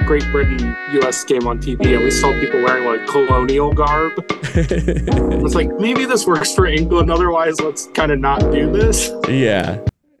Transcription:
Already playing: B3 C#4 D#4 F#4 B4
0.01 A#1, kick
0.20 G#4, closed hi-hat
0.43 kick
0.59 F#4, closed hi-hat
1.01 cross-stick, closed hi-hat
1.41 G1, closed hi-hat
1.80 G#3 B3 D#4
1.84 G#1 F#4 G#4 A#4, kick, closed hi-hat
2.25 closed hi-hat
2.50 F#4
2.68 cross-stick, closed hi-hat
3.07 A#4, closed hi-hat
3.30 F#1, kick
3.49 closed hi-hat
3.72 kick
3.87 G#4, closed hi-hat
4.29 cross-stick, closed hi-hat
4.55 kick
4.69 A#1, closed hi-hat
5.09 B3 C#4 D#4, kick, closed hi-hat
5.13 B1 F#4 A#4
5.52 closed hi-hat
5.96 cross-stick, closed hi-hat
6.35 closed hi-hat
6.58 A#1, kick
6.77 closed hi-hat
7.01 kick
7.16 closed hi-hat
7.58 cross-stick, closed hi-hat
7.98 G1, closed hi-hat
8.37 G#3 A#3 D#4, closed hi-hat
8.41 G#1 F#4 A#4, kick
8.45 B3
8.81 kick, closed hi-hat
9.06 closed hi-hat
9.24 cross-stick, closed hi-hat
9.64 closed hi-hat

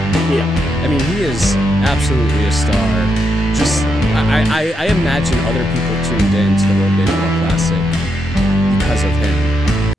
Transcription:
Already playing: G2 G3
0.12 E2 E3 E4, snare, ride
0.56 E1 E2 E3, kick, ride
0.99 E1 E2, ride
1.23 snare
1.43 G1 G2 G3, kick, ride
1.86 D2 D3 D4, kick, ride
2.29 ride
2.72 A1 A2 A3, kick, ride
3.16 ride
3.58 D2 D3 D4, snare, ride
4.00 A1 A2 A3, kick, ride
4.45 ride
4.88 E1 E2 E3, kick, ride
5.30 E1 E2 E3, kick, ride
5.76 ride
6.18 G1 G2 G3, kick, ride
6.63 ride
7.05 E2 E3 E4, snare, ride
7.49 E1 E2 E3, kick, ride
7.92 E1 E2, ride
8.35 G1 G2 G3, kick, ride
8.80 D2 D3 D4, kick, ride
9.24 ride
9.68 A1 A2 A3, kick, ride

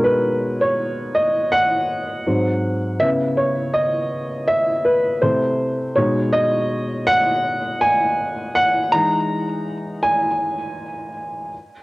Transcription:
Already playing: B2 G#3 D#4 A#4
0.04 B4
0.61 C#5
1.15 D#5
1.52 F#5
2.26 G#2 F#3 C4
3.00 C#3 B3 E4 E5
3.37 C#5
3.74 D#5
4.48 E5
4.85 B4
5.22 C3 A3 E4 C5
5.96 B2 G#3 D#4 C#5
6.33 D#5
7.07 F#5
7.81 G#5
8.55 F#5
8.92 E3 G#3 D#4 A#5
10.03 G#5

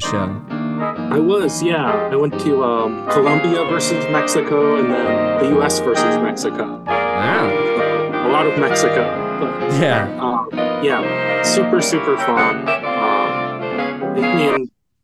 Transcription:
0.03 C2 C3 D#3 A#3 D4 D#4 A#4 C5 D5
0.48 D#2 C3 D#3 A#3 D4
0.78 E4 G#4 A#4 D#5
0.94 F#2 E3 A#3 D#4
1.38 D#2 F#2 E3 A#3 D#4
1.85 F2 F3 G#3 D#4 F4 G4 G#4 D#5
2.30 G2 F3 G#3 C4 D#4 G4
2.76 G#2 C#3 B3 F4 G4
3.06 G#3 B3 F4 G4 G#4 B4 D#5
3.21 A#2 C#3 B3 C#4 F4 G4 G#4 B4 F5
3.52 B3 F4 G#4 C#5
3.66 C3 D#3 A#3 D4 D#4 G4 C5
4.13 C2 C3 D#3 A#3 D4 D#4 A#4 C5 D5
4.38 G3 D#4 A4
4.43 D4 A#4
4.58 D2 C3 D#3 A#3 D4 D#4 G4 D5
4.89 D#3 A#3 C4 D#4 G4 C5 D5, muted upright bass stroke
5.04 G2 C3 D#3 A#3 D4 A#4 C5 D#5
5.35 G#3 D#4 G4 A#4
5.49 F2 D#3 F3 G#3 A#3 C4 D#4 G4 G#4
5.95 C2 F3 A#3 D#4 G#4 A#4 D#5 G5
6.25 D3 G#3 A#3 C4 G4
6.40 A#1 A#2 G#3 D4 F4
6.86 F2 A#2 G#3 A#3 D4 F4 G#4 A#4 D5 G#5
7.19 G#3 D4 F4 C5
7.31 D#2 D#3 G3 A#3 D4 F4 A#4
7.77 G#1 D#3 G3 D4 F4 G4 D5 D#5 F5
8.07 D#3 F3 G3 A#3 D4 F4 G4
8.23 A#1 D#3 G3 G#3 D4 F4 C5
8.56 G3 D4 F4 A#4
8.68 G1 D#3 G3 D4 F4 G4 D5 D#5 F5
9.03 F3 C4 D4 G#4
9.13 D2 D3 F3 G#3 C4 D4 E4 F4
9.59 C2 D3 G#3 C4 F4
9.90 G3 A#3 B3 D#4 F4 G4 B4 D#5 F5
10.05 B1 G2 F3 B3 D#4
10.51 A#1 G2 F3 B3 D#4
10.56 B3 F4 A#4 D#5
10.88 A#3 D#4 G4 C#5
10.96 C2 C3 F3 G3 A#3 D4 D#4 F4
11.02 A#3 D#4 G4 C5
11.27 A#4 D5 D#5 F5
11.42 D2 C3 F3 A#3 D#4
11.72 G3 A#3 C#4 D#4 E4
11.77 G3 D4 D#4 A#4
11.88 C#2 C#3 G3 A#3 E4 G4 C#5
12.18 A#4 C#5 E5 G5, muted upright bass stroke
12.33 D#2 C#3 G3 A#3 D#4 E4 A4 C5 F#5
12.65 C#4 G4 A#4 E5
12.78 D2 D3 A3 C4 F4
12.83 F4 A4 D5
13.24 C2 D3 A3 C4 F4
13.59 A3 D4 F4 C5
13.70 C#2 C#3 G3 B3 F4
13.76 C#4 G#4 B4 F5
14.00 F3 G#3 B3 C#4 G4, muted upright bass stroke
14.16 A#1 C#3 G3 B3 F4
14.20 C#4 G#4 B4 F5
14.47 D#4 A#4 C5 D5
14.51 A#3 G4

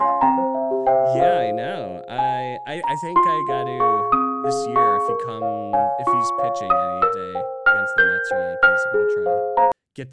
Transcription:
Already playing: C#4 F4 C#5 F5 G#5 C6
0.05 F5
0.21 C4 G5 A#5
0.38 C5
0.54 E5
0.71 G4
0.87 C5 E5 G5
1.04 E5
1.15 F4 G#4
1.20 C5 F5
2.18 G#5
2.84 A#5
3.16 F4 C6
3.49 G#4 F5
3.80 G#4 F5 C#6
4.12 C4 D#6
4.44 G#4 F5
4.76 G#4 F5 C#6
5.08 A#4
5.41 C#5 F5
5.73 C#5 F5 G#5
6.07 F4 C#6
6.38 C#5 F5
6.70 C#5 F5 D#6
7.02 A#4 E6
7.35 C5 G5
7.66 C5 G5 F6
7.98 A#4 G6
8.31 C5 G5
8.63 C5 G5 F6
8.94 G#4
9.26 C5 F5
9.57 C5 F5 A#5

